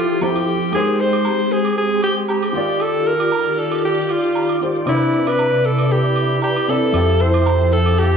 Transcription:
Already playing: F3 C4 E4 F4 G4 A4
0.10 shaker
0.21 F3 C4 E4 G4 C5, low woodblock, shaker
0.36 high agogo, shaker
0.47 shaker
0.62 shaker
0.72 G#3 C4 D#4 G4 G#4 A#4, high agogo, shaker
0.76 C5
0.88 shaker
0.99 C5, shaker
1.13 high agogo, shaker
1.25 low woodblock, shaker
1.39 shaker
1.50 G#4, shaker
1.65 high agogo, shaker
1.77 G#4, shaker
1.91 shaker
2.02 G4, high agogo, shaker
2.17 shaker
2.28 G4, low woodblock, shaker
2.43 high agogo, shaker
2.53 D#3 D#4 F4 G4 D5, shaker
2.57 D5
2.69 shaker
2.80 A4, high agogo, shaker
2.95 shaker
3.06 A#4, shaker
3.20 high agogo, shaker
3.32 low woodblock, shaker
3.47 shaker
3.58 A4, shaker
3.72 high agogo, shaker
3.84 G4, shaker
3.98 shaker
4.09 F4, high agogo, shaker
4.24 shaker
4.35 low woodblock, shaker
4.49 high agogo, shaker
4.61 D#3 D#4 F4 G4 C5, shaker
4.75 shaker
4.86 C3 C4 D4 E4 B4, high agogo, shaker
4.90 A4
4.96 B4
5.01 shaker
5.13 shaker
5.27 B4, high agogo, shaker
5.39 low woodblock, shaker
5.53 shaker
5.64 A4, shaker
5.79 high agogo, shaker
5.91 G4, shaker
6.05 shaker
6.16 high agogo, shaker
6.30 shaker
6.42 G4, low woodblock, shaker
6.56 high agogo, shaker
6.68 C3 C4 D4 E4 A4 D5, shaker
6.82 shaker
6.92 F2 F3 C4 E4 G4 A4, high agogo, shaker
6.97 A4
7.08 shaker
7.20 C5, shaker
7.34 high agogo, shaker
7.46 low woodblock, shaker
7.60 shaker
7.71 A4, shaker
7.86 high agogo, shaker
7.98 G4, shaker
8.12 shaker

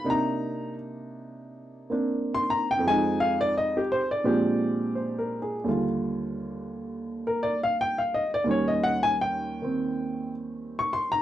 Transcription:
0.04 C3 A#3 D4 D#4
0.10 A#5
1.90 A#3 C4 D4
2.34 C6
2.50 A#5
2.71 G5
2.79 F2 F3
2.86 G#3 G#5
2.90 D#4
3.20 F5
3.41 D5
3.58 D#5
3.77 G4
3.92 C5
4.11 D5
4.24 A#2 F3 G#3 C4 D4 G4
4.95 C5
5.19 A#4
5.42 G#4
5.64 D#2 D3 G3
5.69 F4
7.27 A#4
7.43 D5
7.63 F5
7.81 G5
7.98 F5
8.14 D#5
8.34 D5
8.44 D#2 D#3 G3
8.49 C#4 C#5
8.68 D#5
8.84 F#5
9.03 G#5
9.21 G5
9.62 D#3 C4
10.79 C#6
10.93 C6
11.12 A#5

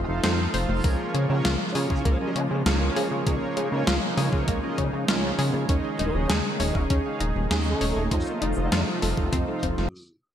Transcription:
Already playing: C3 F3 A3 D#4 F4
0.08 F1 D#4 F4 A4 C5 F5
0.23 F2 D#4 F4 A4 C5 F5, snare, closed hi-hat
0.54 F1 C5, open hi-hat
0.69 F1
0.84 C#2 C#3 G#3 A#3 C#4 F4 G#4 A#4 C#5, kick, closed hi-hat
1.14 C#3 C#4, closed hi-hat
1.30 C#3 C#4 F4 G#4 A#4 C#5
1.45 C#2 F4, snare, closed hi-hat
1.75 C#3 C#4 F4 G#4 A#4 C#5, open hi-hat
1.90 C#3, kick
2.05 C#2 A#3, kick, closed hi-hat
2.21 C#4 F4 G#4 A#4 D#5
2.36 C#3 C#4, closed hi-hat
2.51 C#3
2.66 C#2 C#4 F4 G#4 A#4 C#5, snare, closed hi-hat
2.96 C#3 G#4, open hi-hat
3.11 C#3
3.27 C#2 A#3 C#4 D#4 F4 G#4 A#4 C#5, kick, closed hi-hat
3.57 C#3 C#4, closed hi-hat
3.72 C#3 C#4 F4 G#4 A#4 C#5
3.87 C#2 F4, snare, closed hi-hat
4.17 C#3 C#4 F4 G#4 A#4 C#5, snare, open hi-hat
4.33 C#3, kick
4.48 C#2 A#3, kick, closed hi-hat
4.63 C#4 F4 G#4 A#4 D#5
4.78 C#3 C#4, kick, closed hi-hat
4.93 C#3
5.08 C#2 C#4 F4 G#4 A#4 C#5, snare, closed hi-hat
5.39 C#3 G#4, open hi-hat
5.54 C#3
5.69 D#2 D#3 C#4 D#4 G#4 C#5 D#5, kick, closed hi-hat
5.99 D#1 D#4, closed hi-hat
6.14 D#1 C#4 D#4 G#4 C#5 D#5
6.29 D#2 G#4, snare, closed hi-hat
6.60 D#1 C#4 D#4 G#4 C#5 D#5, open hi-hat
6.75 D#1, kick
6.90 D#2 C#4, kick, closed hi-hat
7.05 C#4 D#4 G#4 C#5 F5
7.20 D#1 D#4, closed hi-hat
7.36 D#1
7.51 D#2 C#4 D#4 G#4 C#5 D#5, snare, closed hi-hat
7.81 D#1 C#5, open hi-hat
7.96 D#1
8.11 F2 C3 F3 A3 C4 D#4 F4 A4 C5 D#5, kick, closed hi-hat
8.42 F1 D#4, closed hi-hat
8.57 F1 D#4 F4 A4 C5 D#5
8.72 F2 F4, snare, closed hi-hat
9.02 F1 D#4 F4 A4 C5 D#5, snare, open hi-hat
9.17 F1, kick
9.33 F2 C4, kick, closed hi-hat
9.48 D#4 F4 A4 C5 F5
9.63 F1 C4, kick, closed hi-hat
9.78 F1 D#4 F4 A4 C5 F5, snare

